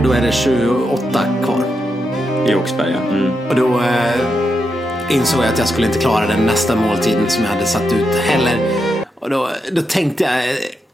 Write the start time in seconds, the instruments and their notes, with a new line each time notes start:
0.07 harpsichord C3 C4 G4, cello section C3, cello D#4, violin section C5 G5
0.11 viola section G3
0.51 cello D4
0.62 cello C4
1.02 cello D#4
1.10 harpsichord B2 D4 G4, cello section B2, cello B3, violin section D5
1.39 cello C4
1.65 cello D4
2.04 cello D#4
2.13 harpsichord C3 C4 G4, cello section C3, viola section C4, cello F4, violin section C5
2.28 cello D#4
2.54 cello D4
2.67 cello C4
2.92 cello D#4
3.06 cello D4
3.17 cello C4
3.43 cello D#4
3.69 cello C5
3.95 cello A#4
4.16 harpsichord G#3 C4 F4, cello G#4
4.20 cello section F2, harpsichord F2, violin section F5
4.59 cello G4
4.71 cello F4
5.11 cello G#4
5.18 cello section E2, harpsichord C4 G4
5.23 harpsichord E2, cello E4, violin section G5
5.48 cello F4
5.73 cello G4
6.13 cello G#4
6.21 harpsichord G#3 C4 F4
6.25 cello section F2, harpsichord F2, viola section C4, cello A#4, violin section C5 F5
6.38 cello G#4
6.64 cello G4
6.76 cello F4
7.00 cello G#4
7.15 cello G4
7.26 cello F4
7.51 cello F4
7.77 cello G4
8.03 cello G#4
8.25 cello section E2, harpsichord E2 C4 G4, viola section G3, cello A#4, violin section G5
8.52 cello C5
8.77 cello A#4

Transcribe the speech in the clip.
Då är det 28 kvar. I Oxberga. Mm. Och då eh, insåg jag att jag skulle inte klara den nästa måltiden som jag hade satt ut heller. Och då, då tänkte jag eh,